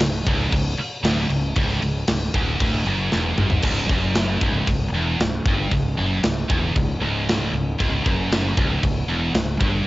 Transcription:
0.00 0.25 C#1 medium
0.00 0.21 C#2 medium
0.00 snare loud
0.00 crash medium
0.26 0.51 C#1 loud
0.26 0.52 C#2 medium
0.26 kick loud
0.26 crash medium
0.52 0.76 C#1 medium
0.52 0.74 C#2 medium
0.52 kick loud
0.52 crash medium
0.77 muted fingered electric bass stroke soft
0.77 muted distorted electric guitar stroke medium
0.77 crash medium
1.03 1.28 D1 medium
1.03 1.29 D2 loud
1.03 snare loud
1.03 crash medium
1.30 1.54 C#1 medium
1.30 1.51 C#2 medium
1.30 crash medium
1.55 1.80 C#1 medium
1.55 1.81 C#2 medium
1.55 kick loud
1.55 crash medium
1.82 2.06 C#1 medium
1.82 2.03 C#2 medium
1.82 crash medium
2.07 2.32 C#1 medium
2.07 2.29 C#2 medium
2.07 snare loud
2.07 crash medium
2.34 2.58 D1 medium
2.34 2.59 D2 medium
2.34 kick loud
2.34 crash medium
2.60 2.84 D1 medium
2.60 2.85 D2 loud
2.60 kick loud
2.60 crash medium
2.86 3.10 F#1 loud
2.86 3.11 F#2 loud
2.86 crash medium
3.11 3.37 E1 medium
3.11 3.37 E2 loud
3.11 snare medium
3.38 3.62 G#1 medium
3.38 3.62 G#2 loud
3.38 mid tom medium
3.50 floor tom loud
3.62 3.87 C#1 loud
3.62 3.89 C#2 loud
3.62 kick loud
3.62 crash loud
3.62 crash medium
3.89 4.38 F#1 medium
3.89 4.41 F#2 loud
3.89 kick medium
4.15 snare loud
4.15 crash medium
4.41 4.66 C#1 medium
4.41 4.67 C#2 medium
4.41 kick loud
4.67 4.91 C#1 medium
4.67 4.89 C#2 medium
4.67 kick medium
4.67 crash medium
4.92 5.17 E1 medium
4.92 5.19 E2 medium
5.20 5.44 C#1 medium
5.20 5.41 C#2 medium
5.20 snare loud
5.20 crash medium
5.45 5.70 G1 loud
5.45 5.72 G2 loud
5.45 kick loud
5.71 5.96 C#1 medium
5.71 5.93 C#2 medium
5.71 kick medium
5.71 crash medium
5.97 6.22 F#1 medium
5.97 6.23 F#2 loud
6.23 6.48 C#1 medium
6.23 6.44 C#2 medium
6.23 snare loud
6.23 crash medium
6.49 6.74 E1 medium
6.49 6.75 E2 medium
6.49 kick loud
6.75 7.00 C#1 medium
6.75 6.96 C#2 medium
6.75 kick medium
6.75 crash medium
7.01 7.49 C#1 medium
7.01 7.52 C#2 medium
7.29 snare loud
7.29 crash medium
7.52 7.77 C#1 medium
7.52 7.74 C#2 medium
7.78 8.04 C#1 medium
7.78 8.04 C#2 loud
7.78 kick loud
7.78 crash medium
8.04 8.54 F#1 medium
8.04 8.56 F#2 loud
8.04 kick loud
8.32 snare loud
8.32 crash medium
8.57 8.81 C#1 medium
8.57 8.82 C#2 medium
8.57 kick loud
8.83 9.07 C#1 medium
8.83 9.04 C#2 medium
8.83 kick medium
8.83 crash medium
9.08 9.33 E1 medium
9.08 9.34 E2 loud
9.34 9.58 C#1 medium
9.34 9.55 C#2 medium
9.34 snare loud
9.34 crash medium
9.60 9.85 G1 medium
9.60 9.86 G2 loud
9.60 kick medium

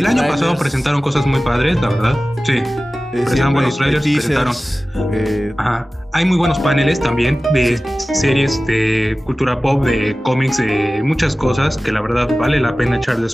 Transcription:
0.00 1.10 G1 medium
0.00 3.30 G3 soft
0.00 3.31 A#3 soft
0.00 0.19 D5 soft
0.04 3.32 D4 soft
0.04 3.33 F4 soft
0.04 3.33 G4 medium
1.15 1.39 A#1 medium
1.15 1.41 G#4 medium
1.33 1.50 A#4 medium
1.43 1.67 F#1 medium
1.55 1.68 B4 medium
1.70 3.29 A#1 medium
1.77 1.90 C5 medium
1.90 1.97 D5 medium
2.04 2.26 C5 medium
2.14 2.31 A#4 medium
2.37 2.50 G#4 medium
2.58 2.80 G4 medium
2.77 3.03 F4 medium
2.93 3.12 F#4 medium
3.18 3.31 G4 medium
3.27 4.92 F3 soft
3.27 4.93 C4 soft
3.33 4.63 D2 medium
3.33 4.95 D4 soft
3.33 4.96 E4 soft
3.39 4.97 G#4 soft
3.39 4.93 G#4 medium
4.68 4.92 F#1 medium
4.94 6.52 G1 medium
4.94 6.54 G3 soft
4.94 6.56 B3 soft
4.94 6.57 D#4 soft
4.99 6.58 F4 soft
4.99 6.58 A#4 medium
6.44 6.56 F5 medium
6.56 8.14 C2 medium
6.56 8.12 G3 medium
6.56 8.18 C4 soft
6.56 8.19 D4 medium
6.56 8.19 D#4 soft
6.61 8.20 A#4 medium
6.61 6.86 D#5 medium
6.84 7.09 G4 medium
7.01 7.18 A#4 medium
7.25 7.37 D5 medium
7.44 7.66 D#5 medium
7.66 7.91 C5 medium
7.85 8.00 G4 medium
8.09 8.19 D#4 medium
8.14 9.22 A1 medium
8.14 9.78 G3 soft
8.14 9.79 A#3 soft
8.20 9.81 C#4 soft
8.20 9.82 E4 soft
8.24 8.49 C#4 medium
8.24 9.83 A4 soft
8.47 8.63 E4 medium
9.26 9.51 C#2 medium
9.53 9.78 B1 medium
9.79 11.11 D2 medium
9.79 11.39 G#3 soft
9.79 11.43 C4 soft
9.79 11.44 D4 soft
9.79 11.44 C5 soft
9.83 11.43 F4 soft
9.88 10.47 C5 medium
10.49 10.61 G#4 medium
10.69 10.99 G4 medium
11.15 11.41 G#1 medium
11.41 12.49 G1 medium
11.41 13.04 G#3 soft
11.41 13.04 B3 soft
11.41 13.04 F4 soft
11.41 13.04 D5 soft
11.46 13.04 G4 soft
12.25 12.91 G#4 soft
12.29 12.85 D#4 medium
12.53 12.79 G#1 medium
12.69 13.04 B4 soft
12.80 13.04 B1 medium
12.86 13.04 G4 medium

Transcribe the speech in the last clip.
El año pasado presentaron cosas muy padres, la verdad. Sí. presentaron buenos trailers, presentaron. Hay muy buenos paneles también de series de cultura pop, de cómics, de muchas cosas que la verdad vale la pena echarles